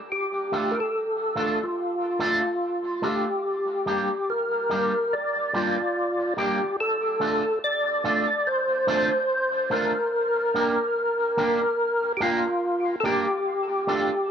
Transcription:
0.12 G4
0.52 A3 D4 F4 A4
0.71 A#4
0.80 A4
1.35 A3 D4 F4 A4
1.62 F4, muted clean electric guitar stroke
2.19 A3 D4 F4 A4
3.02 A3 D4 F4 G4 A4
3.86 G3 A#3 D4 G4
4.30 A#4
4.69 G3 A#3 D4 G4
5.13 D5
5.53 G3 A#3 D4 F4 G4
5.80 muted clean electric guitar stroke
6.37 G3 A#3 D4 G4
6.64 muted clean electric guitar stroke
6.80 A4
7.20 A3 D4 F4 A4
7.64 D5
8.04 A3 D4 F4 A4
8.47 C5
8.87 A3 D4 F4 A4
9.70 A3 D4 F4 A4 A#4
10.54 A#3 D4 G4 A#4
11.37 A#3 D4 G4 A#4
11.63 muted clean electric guitar stroke
12.17 A#3 D4 G4
12.21 F4 G4 A#4
12.47 muted clean electric guitar stroke
13.00 A#3 D4 A4
13.05 G4 A#4
13.87 A3 D4 F4 A4

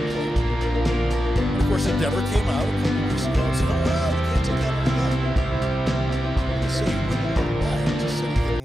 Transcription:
Already playing: D2 A#2 D3 F3 A#3 D4 A#4
0.10 F3 A#3 D4 A#4, closed hi-hat
0.15 A#4
0.24 F3 A#3 D4 A#4
0.35 A#1 A#3, kick, closed hi-hat
0.50 F3 A#3 D4 A#4
0.61 F3 A#3 D4 A#4, closed hi-hat
0.74 F3 A#3 D4 A#4
0.85 A#2 D3 F3 A#3 D4 A#4, snare, closed hi-hat
1.11 F3 A#3 D4 A#4, closed hi-hat
1.24 F3 A#3 D4 A#4
1.36 G1 G2 D3 G3 B3 D4 B4, kick, closed hi-hat
1.60 G1 G3, kick, closed hi-hat
1.86 G2 D3 G3 B3 D4 B4, snare, closed hi-hat
2.11 G3 B3 D4 G4 B4, closed hi-hat
2.23 G3 B3 D4 B4
2.35 G1 B3, kick, closed hi-hat
2.48 G3 B3 D4 B4
2.60 G3 B3 D4 B4, closed hi-hat
2.72 G3 B3 D4 B4
2.85 G2 D3 G3 B3 D4 B4, snare, closed hi-hat
3.09 C2 C3 G3 C4 E4 C5, closed hi-hat
3.22 C4 E4 C5
3.34 C3 G3 C4 E4 C5, kick, closed hi-hat
3.60 E2 G3, kick, closed hi-hat
3.85 C3 G3 C4 E4 C5, snare, closed hi-hat
4.10 G3 C4 E4 G4 A4 C5, closed hi-hat
4.35 C2 C4, kick, closed hi-hat
4.48 C4 E4 C5
4.60 G3 C4 E4 A4 C5, closed hi-hat
4.85 C3 G3 C4 E4 C5, snare, closed hi-hat
5.09 G3 C4 E4 C5, closed hi-hat
5.23 C4 E4 C5
5.36 C2 C3 G3 C4 E4 G4 C5, kick, closed hi-hat
5.51 E4
5.61 C2 G3 G4, closed hi-hat
5.86 C3 G3 C4 E4 C5, snare, closed hi-hat
6.11 G3 C4 E4 G4 C5, closed hi-hat
6.24 C4 E4 C5
6.36 C2 C4, kick, closed hi-hat
6.49 C4 E4 C5
6.61 G3 C4 E4 C5, closed hi-hat
6.74 C4 E4 C5
6.86 G1 C3 G3 C4 E4 C5, snare, closed hi-hat
7.10 A1 G3 C4 E4 C5, closed hi-hat
7.23 C4 E4 C5
7.36 A#1 A#2 D3 F3 A#3 D4 A#4, kick, closed hi-hat
7.61 D2 F3, kick, closed hi-hat
7.86 A#2 D3 F3 A#3 D4 A#4, snare, closed hi-hat
8.11 F3 A#3 D4 A#4, closed hi-hat
8.24 F3 A#3 D4 A#4
8.35 A#1 A#3, kick, closed hi-hat
8.48 F3 A#3 D4 A#4

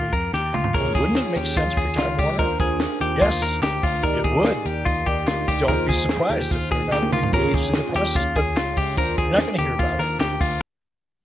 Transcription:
Already playing: F4
0.13 F2 A#4, kick, closed hi-hat
0.33 D#2 G4, snare
0.54 D2 F4, mid tom
0.64 floor tom
0.74 D#2 C#4 F4 G#4 A#4 C#5, kick, crash
0.95 D#2 G#4, kick, hi-hat pedal, open hi-hat
1.15 snare, clap, hi-hat pedal, open hi-hat
1.36 D#2 G4, hi-hat pedal, open hi-hat
1.56 D#2 F4, kick, hi-hat pedal, open hi-hat
1.77 D#2 G#4, kick, hi-hat pedal, open hi-hat
1.97 C#2 F4, snare, clap, hi-hat pedal, open hi-hat
2.18 C#2 G4, kick, hi-hat pedal, open hi-hat
2.38 D#2 D4 F4 A#4 C5, kick, hi-hat pedal, open hi-hat
2.60 D#2 G#4, kick, hi-hat pedal, open hi-hat
2.80 snare, clap, hi-hat pedal, open hi-hat
3.00 D#2 G4, snare, hi-hat pedal, open hi-hat
3.21 D#2 F4, kick, hi-hat pedal, open hi-hat
3.42 D#2 A#4, hi-hat pedal, open hi-hat
3.62 D2 G4, snare, clap, hi-hat pedal, open hi-hat
3.83 D2 F4, kick, hi-hat pedal, open hi-hat
4.02 D#2 D#4 G4 A#4 D5, kick, hi-hat pedal, open hi-hat
4.24 D#2 G#4, kick, hi-hat pedal, open hi-hat
4.45 snare, clap, hi-hat pedal, open hi-hat
4.65 D#2 G4, hi-hat pedal, open hi-hat
4.85 D#2 F4, kick, hi-hat pedal, open hi-hat
5.06 D#2 D#4 G4 A#4 D5, kick, hi-hat pedal, open hi-hat
5.27 D2 F4, snare, clap, hi-hat pedal, open hi-hat
5.48 D2 G4, kick, hi-hat pedal, open hi-hat
5.68 D#2 D#4 F4 G#4 A#4 C5, kick, hi-hat pedal, open hi-hat
5.89 D#2 G#4, kick, hi-hat pedal, open hi-hat
6.09 snare, clap, hi-hat pedal, open hi-hat
6.30 D#2 G4, hi-hat pedal, open hi-hat
6.51 D#2 F4, kick, hi-hat pedal, open hi-hat
6.71 D#2 G#4, kick, hi-hat pedal, open hi-hat
6.91 D2 D#4 F4 G4 G#4 A#4, snare, clap
7.03 high tom
7.12 D2 F4, mid tom
7.23 floor tom
7.33 D#2 C#4 F4 G#4 A#4 C#5, kick, splash
7.53 D#2 G#4, kick, hi-hat pedal, open hi-hat
7.74 snare, clap, hi-hat pedal, open hi-hat
7.94 D#2 G4, hi-hat pedal, open hi-hat
8.15 D#2 F4, kick, hi-hat pedal, open hi-hat
8.36 D#2 G#4, kick, hi-hat pedal, open hi-hat
8.57 C#2 F4, snare, clap, hi-hat pedal, open hi-hat
8.77 C#2 G4, kick, hi-hat pedal, open hi-hat
8.97 D#2 D4 F4 A#4 C5, kick, hi-hat pedal, open hi-hat
9.18 D#2 G#4, kick, hi-hat pedal, open hi-hat
9.38 snare, clap, hi-hat pedal, open hi-hat
9.58 D#2 G4, hi-hat pedal, open hi-hat
9.79 D#2 F4, kick, hi-hat pedal, open hi-hat
9.99 D#2 A#4, hi-hat pedal, open hi-hat
10.19 D2 G4, snare, clap, hi-hat pedal, open hi-hat
10.41 D2 F4, kick, hi-hat pedal, open hi-hat

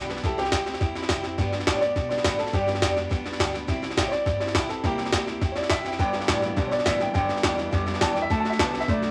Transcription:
Already playing: B1
0.09 G3 B3 D4 G4 B4, snare
0.17 snare
0.24 C2 C3 G3 C4 E4 G4 A4, kick, snare
0.38 C4 E4 G4, snare
0.45 snare
0.52 D2 C3 G3 C4 E4 G4, kick, snare, hi-hat pedal
0.66 C4 E4 G4, snare
0.74 snare
0.80 E2 G3 C4 E4 G4, kick, snare
0.95 C4 E4 G4, snare
1.02 snare
1.09 F2 C3 G3 C4 E4 G4, kick, snare, hi-hat pedal
1.23 C4 E4 G4, snare
1.38 G2 D3 G3 B3 D4 G4, kick, snare
1.53 G3 B3 D4 G4, snare
1.60 snare
1.67 G2 A2 D3 G3 B3 D4 G4, kick, snare, hi-hat pedal
1.77 C#5
1.81 G3 B3 D4 G4 D5, snare
1.96 B2 G3 B3 D4 G4, kick, snare
2.09 G3 B3 D4 G4 D5, snare
2.18 snare
2.24 G2 A2 D3 G3 B3 D4 G4 B4, kick, snare, hi-hat pedal
2.38 G3 B3 D4 G4 A4, snare
2.47 snare
2.53 G2 D3 G3 B3 D4 G4, kick, snare
2.67 G3 B3 D4 G4, snare
2.75 snare
2.81 F2 G2 D3 G3 B3 D4 G4, kick, snare, hi-hat pedal
2.95 G3 B3 D4 G4, snare
3.09 E2 G3 B3 D4 G4, kick, snare
3.24 G3 B3 D4 G4, snare
3.33 snare
3.39 D2 G2 D3 G3 B3 D4 G4, kick, snare, hi-hat pedal
3.53 G3 B3 D4 G4, snare
3.67 C2 C3 G3 C4 E4 G4, kick, snare
3.82 C4 E4 G4, snare
3.91 snare
3.97 A1 C3 G3 C4 E4 G4, kick, snare, hi-hat pedal
4.08 G4 C#5
4.12 C4 E4 D5, muted upright bass stroke, snare
4.25 G1 G3 C4 E4 G4, kick, snare
4.40 C4 E4 G4 D5, snare
4.47 snare
4.55 B1 C3 G3 C4 E4 G4 B4, kick, snare, hi-hat pedal
4.69 C4 E4 G4 A4, muted upright bass stroke, snare
4.84 C2 C3 G3 A#3 C4 E4 G4, kick, snare
4.98 C4 E4 G4, snare
5.05 snare
5.12 D2 C3 G3 C4 E4 G4, kick, snare, hi-hat pedal
5.27 C4 E4 G4, snare
5.41 E2 G3 C4 E4 G4, kick, snare
5.52 C#5, snare
5.56 C4 E4 G4 D5
5.63 snare
5.70 F2 C3 G3 C4 E4 G4 E5, kick, snare, hi-hat pedal
5.84 C4 E4 G4 G5, snare
5.92 snare
5.98 G2 D3 G3 B3 D4 G4 B4 G5, kick, snare
6.13 G3 B3 D4 G4, snare
6.21 snare
6.27 G2 A2 D3 E3 G3 B3 D4 G4, kick, snare, hi-hat pedal
6.42 G3 B3 D4 G4, snare
6.56 G2 B2 D3 G3 B3 D4 G4, kick, snare
6.67 G4 C#5
6.72 G3 B3 D4 D5, snare
6.79 snare
6.85 G2 A2 D3 E3 G3 B3 D4 G4 E5, kick, snare, hi-hat pedal
6.99 G3 B3 D4 G4 G5, snare
7.14 G2 D3 G3 B3 D4 G4 G5, kick, snare
7.28 G3 B3 D4 G4, snare
7.37 snare
7.43 E2 G2 D3 E3 G3 B3 D4 G4, kick, snare, hi-hat pedal
7.57 G3 B3 D4 G4, snare
7.71 F2 G2 D3 G3 B3 D4 G4, kick, snare
7.86 G3 B3 D4 G4, snare
7.94 snare
8.01 E2 G2 D3 E3 G3 B3 D4 G4 A5, kick, snare, hi-hat pedal
8.12 G4 G5, snare
8.17 G3 B3 D4
8.22 E5
8.30 D2 D3 A3 D4 F#4 A4 A5, kick, snare
8.40 A5
8.45 D4 F#4 A4, snare
8.50 E5, snare
8.59 C2 D3 A3 B3 D4 F#4 A4 A5, kick, snare, hi-hat pedal
8.71 A4 A5, snare
8.75 D4 F#4
8.80 E5, snare
8.88 B1 D3 A3 D4 F#4 A4 D5, kick, snare
9.02 D4 F#4 A4, snare

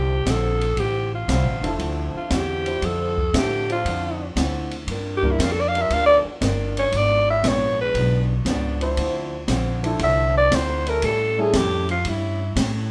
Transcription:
Already playing: C2 D3 F3 C4 D4 E4 G4 A4 C5 E5
0.26 A#1 D3 F3 C4 E4, kick, snare, hi-hat pedal, ride
0.30 A4
0.61 ride
0.77 A1 D3 F3 C4 E4 G4, kick, ride
1.15 F4
1.28 C2 D3 F3 C4 D4 E4 C5, kick, snare, hi-hat pedal, ride
1.44 A1
1.62 F1 F3 C4 D4 E4 A4, ride
1.79 D2 D3 F3 C4 E4, kick, ride
2.14 F4, muted upright bass stroke
2.30 E2 D3 F3 C4 E4, kick, snare, hi-hat pedal, ride
2.35 G4
2.66 F3 D4 E4 C5, ride
2.82 F2 D3 F3 C4 E4 A4, kick, ride
3.18 kick
3.33 A2 D3 F3 C4 D4 E4 A4 E5, kick, snare, hi-hat pedal, ride
3.39 G4
3.69 F3 D4 F4 C5, ride
3.85 F2 D3 F3 C4 E4, kick, ride
4.36 D2 D3 F3 C4 E4, kick, snare, hi-hat pedal, ride
4.71 ride
4.87 G2 F3 A#3, kick, ride
4.91 D4
5.17 G4
5.23 G3 A#3 D4 F4 A#4, kick
5.31 E4
5.39 F2 G2 F3 A#3 D4, kick, snare, hi-hat pedal, ride
5.43 F4
5.52 A4
5.61 D5
5.68 F5
5.74 G3 D4 F4 A#4, ride
5.82 E5
5.90 D2 G2 F3 A#3 D4, kick, ride
5.94 F5
6.06 D5
6.24 muted upright bass stroke
6.41 G1 G2 F3 A#3 D4, kick, snare, hi-hat pedal, ride
6.77 C#5, ride
6.92 G#1 G#2 F3 B3 D4, kick, ride
6.97 D5
7.31 E5
7.43 A#1 G#2 F3 G#3 B3 D4 F4 B4, kick, snare, hi-hat pedal, ride
7.48 C#5
7.81 B4
7.94 B1 G#2 F3 B3 D4, kick, ride
8.45 C#2 G#2 F3 B3 D4, kick, snare, hi-hat pedal, ride
8.81 F3 D4 E4 C5, ride
8.97 D2 D3 F3 C4 E4, kick, ride
9.48 A#1 D3 F3 C4 E4, kick, snare, hi-hat pedal, ride
9.83 F3 C4 D4 E4 A4, ride
9.99 C2 D3 F3 C4 E4 E5, kick, ride
10.38 D5
10.51 D2 D3 F3 C4 E4, kick, snare, hi-hat pedal, ride
10.55 C5
10.86 G3 C#4 E4 A4 A#4, ride
11.02 A2 G3 C#4 E4 A4, kick, ride
11.38 G3 A3 C#4 E4 G#4 A4
11.53 F2 A2 G3 C#4 E4 G4, kick, snare, hi-hat pedal, ride
11.89 F4, ride
12.05 G2 A2 G3 C#4 E4, kick, ride
12.56 A2 G3 C#4 E4, kick, snare, hi-hat pedal, ride

